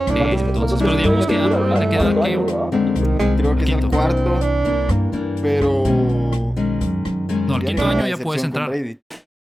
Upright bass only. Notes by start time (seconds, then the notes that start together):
0.07 C2
1.04 G2
1.27 G2
2.00 F2
2.95 C2
3.19 C2
3.92 C2
4.89 G2
5.12 G2
5.85 B1
6.81 F#2
7.05 F#2
7.77 C2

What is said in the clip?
Eh, ¿Cuántos que- entonces, que pero digamos que a Aaron Rodgers le queda que- año, quinto. Creo que es el cuarto. Pero. No, al ya quinto año ya puedes entrar.